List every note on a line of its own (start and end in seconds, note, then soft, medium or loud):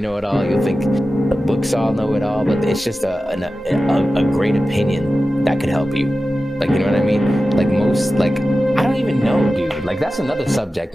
0.33 2.41 C#3 medium
0.33 2.42 G#3 medium
0.33 10.58 C5 medium
0.38 2.43 A#3 medium
0.38 2.44 C4 medium
2.46 2.70 C#3 medium
2.46 2.71 G#3 medium
2.46 2.71 A#3 medium
2.46 2.72 C#4 medium
3.71 6.63 C#3 medium
3.71 6.64 G#3 medium
3.75 6.65 A#3 medium
3.75 6.67 C#4 medium
6.68 7.06 C#3 medium
6.68 7.07 G#3 medium
6.68 7.08 A#3 medium
6.68 7.08 C4 medium
7.09 9.17 C#3 medium
7.09 9.18 G#3 medium
7.13 9.19 A#3 medium
7.13 9.20 C4 medium
9.22 9.46 C#3 medium
9.22 9.47 G#3 medium
9.22 9.47 A#3 medium
9.22 9.48 C#4 medium
10.47 10.58 C#3 medium
10.47 10.58 G#3 medium
10.51 10.58 A#3 medium
10.51 10.58 C#4 medium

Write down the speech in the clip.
know it all. You'll think the books all know it all, but it's just a an, a, a great opinion that could help you. Like you know what I mean? Like most like I don't even know, dude. Like that's another subject.